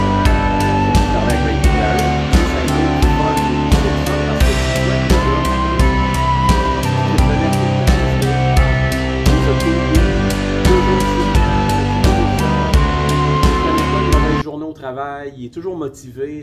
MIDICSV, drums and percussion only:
0, 0, Header, 1, 2, 480
1, 0, Start_track
1, 0, Tempo, 693642
1, 1133, Time_signature, 4, 2, 24, 8
1, 9975, End_track
2, 0, Start_track
2, 0, Title_t, "Drums"
2, 175, Note_on_c, 9, 36, 113
2, 177, Note_on_c, 9, 51, 97
2, 245, Note_off_c, 9, 36, 0
2, 246, Note_off_c, 9, 51, 0
2, 417, Note_on_c, 9, 51, 76
2, 487, Note_off_c, 9, 51, 0
2, 656, Note_on_c, 9, 36, 127
2, 656, Note_on_c, 9, 51, 112
2, 665, Note_on_c, 9, 38, 127
2, 725, Note_off_c, 9, 36, 0
2, 726, Note_off_c, 9, 51, 0
2, 734, Note_off_c, 9, 38, 0
2, 898, Note_on_c, 9, 51, 88
2, 967, Note_off_c, 9, 51, 0
2, 1133, Note_on_c, 9, 51, 111
2, 1135, Note_on_c, 9, 36, 120
2, 1202, Note_off_c, 9, 51, 0
2, 1204, Note_off_c, 9, 36, 0
2, 1375, Note_on_c, 9, 51, 88
2, 1444, Note_off_c, 9, 51, 0
2, 1614, Note_on_c, 9, 36, 115
2, 1616, Note_on_c, 9, 51, 111
2, 1625, Note_on_c, 9, 38, 109
2, 1683, Note_off_c, 9, 36, 0
2, 1686, Note_off_c, 9, 51, 0
2, 1694, Note_off_c, 9, 38, 0
2, 1855, Note_on_c, 9, 51, 84
2, 1924, Note_off_c, 9, 51, 0
2, 2093, Note_on_c, 9, 36, 108
2, 2093, Note_on_c, 9, 51, 109
2, 2162, Note_off_c, 9, 36, 0
2, 2162, Note_off_c, 9, 51, 0
2, 2333, Note_on_c, 9, 51, 79
2, 2402, Note_off_c, 9, 51, 0
2, 2572, Note_on_c, 9, 36, 115
2, 2574, Note_on_c, 9, 51, 118
2, 2582, Note_on_c, 9, 38, 118
2, 2642, Note_off_c, 9, 36, 0
2, 2643, Note_off_c, 9, 51, 0
2, 2651, Note_off_c, 9, 38, 0
2, 2812, Note_on_c, 9, 51, 86
2, 2881, Note_off_c, 9, 51, 0
2, 3046, Note_on_c, 9, 49, 109
2, 3050, Note_on_c, 9, 36, 116
2, 3115, Note_off_c, 9, 49, 0
2, 3119, Note_off_c, 9, 36, 0
2, 3291, Note_on_c, 9, 51, 83
2, 3360, Note_off_c, 9, 51, 0
2, 3527, Note_on_c, 9, 51, 101
2, 3530, Note_on_c, 9, 36, 109
2, 3535, Note_on_c, 9, 38, 116
2, 3596, Note_off_c, 9, 51, 0
2, 3599, Note_off_c, 9, 36, 0
2, 3604, Note_off_c, 9, 38, 0
2, 3770, Note_on_c, 9, 51, 86
2, 3839, Note_off_c, 9, 51, 0
2, 4010, Note_on_c, 9, 36, 108
2, 4010, Note_on_c, 9, 51, 102
2, 4079, Note_off_c, 9, 36, 0
2, 4080, Note_off_c, 9, 51, 0
2, 4250, Note_on_c, 9, 51, 69
2, 4319, Note_off_c, 9, 51, 0
2, 4491, Note_on_c, 9, 36, 123
2, 4491, Note_on_c, 9, 51, 109
2, 4499, Note_on_c, 9, 38, 124
2, 4560, Note_off_c, 9, 36, 0
2, 4560, Note_off_c, 9, 51, 0
2, 4568, Note_off_c, 9, 38, 0
2, 4727, Note_on_c, 9, 51, 84
2, 4796, Note_off_c, 9, 51, 0
2, 4971, Note_on_c, 9, 36, 120
2, 4971, Note_on_c, 9, 51, 108
2, 5040, Note_off_c, 9, 36, 0
2, 5040, Note_off_c, 9, 51, 0
2, 5210, Note_on_c, 9, 51, 84
2, 5280, Note_off_c, 9, 51, 0
2, 5447, Note_on_c, 9, 51, 104
2, 5450, Note_on_c, 9, 36, 118
2, 5456, Note_on_c, 9, 38, 112
2, 5517, Note_off_c, 9, 51, 0
2, 5520, Note_off_c, 9, 36, 0
2, 5525, Note_off_c, 9, 38, 0
2, 5689, Note_on_c, 9, 51, 84
2, 5758, Note_off_c, 9, 51, 0
2, 5928, Note_on_c, 9, 51, 100
2, 5931, Note_on_c, 9, 36, 112
2, 5997, Note_off_c, 9, 51, 0
2, 6000, Note_off_c, 9, 36, 0
2, 6172, Note_on_c, 9, 51, 85
2, 6241, Note_off_c, 9, 51, 0
2, 6406, Note_on_c, 9, 51, 117
2, 6409, Note_on_c, 9, 36, 122
2, 6414, Note_on_c, 9, 38, 125
2, 6475, Note_off_c, 9, 51, 0
2, 6479, Note_off_c, 9, 36, 0
2, 6483, Note_off_c, 9, 38, 0
2, 6644, Note_on_c, 9, 51, 89
2, 6714, Note_off_c, 9, 51, 0
2, 6883, Note_on_c, 9, 51, 114
2, 6889, Note_on_c, 9, 36, 110
2, 6952, Note_off_c, 9, 51, 0
2, 6958, Note_off_c, 9, 36, 0
2, 7129, Note_on_c, 9, 51, 89
2, 7198, Note_off_c, 9, 51, 0
2, 7368, Note_on_c, 9, 51, 110
2, 7371, Note_on_c, 9, 36, 120
2, 7376, Note_on_c, 9, 38, 115
2, 7437, Note_off_c, 9, 51, 0
2, 7440, Note_off_c, 9, 36, 0
2, 7446, Note_off_c, 9, 38, 0
2, 7614, Note_on_c, 9, 51, 84
2, 7683, Note_off_c, 9, 51, 0
2, 7743, Note_on_c, 9, 38, 34
2, 7812, Note_off_c, 9, 38, 0
2, 7853, Note_on_c, 9, 36, 105
2, 7855, Note_on_c, 9, 51, 99
2, 7922, Note_off_c, 9, 36, 0
2, 7924, Note_off_c, 9, 51, 0
2, 8092, Note_on_c, 9, 51, 76
2, 8161, Note_off_c, 9, 51, 0
2, 8331, Note_on_c, 9, 51, 108
2, 8332, Note_on_c, 9, 36, 124
2, 8340, Note_on_c, 9, 38, 120
2, 8400, Note_off_c, 9, 51, 0
2, 8401, Note_off_c, 9, 36, 0
2, 8409, Note_off_c, 9, 38, 0
2, 8571, Note_on_c, 9, 51, 86
2, 8641, Note_off_c, 9, 51, 0
2, 8813, Note_on_c, 9, 51, 103
2, 8814, Note_on_c, 9, 36, 125
2, 8882, Note_off_c, 9, 51, 0
2, 8883, Note_off_c, 9, 36, 0
2, 9058, Note_on_c, 9, 51, 81
2, 9127, Note_off_c, 9, 51, 0
2, 9295, Note_on_c, 9, 36, 121
2, 9296, Note_on_c, 9, 51, 101
2, 9304, Note_on_c, 9, 38, 110
2, 9365, Note_off_c, 9, 36, 0
2, 9365, Note_off_c, 9, 51, 0
2, 9373, Note_off_c, 9, 38, 0
2, 9536, Note_on_c, 9, 51, 87
2, 9606, Note_off_c, 9, 51, 0
2, 9774, Note_on_c, 9, 51, 103
2, 9775, Note_on_c, 9, 36, 109
2, 9843, Note_off_c, 9, 51, 0
2, 9844, Note_off_c, 9, 36, 0
2, 9975, End_track
0, 0, End_of_file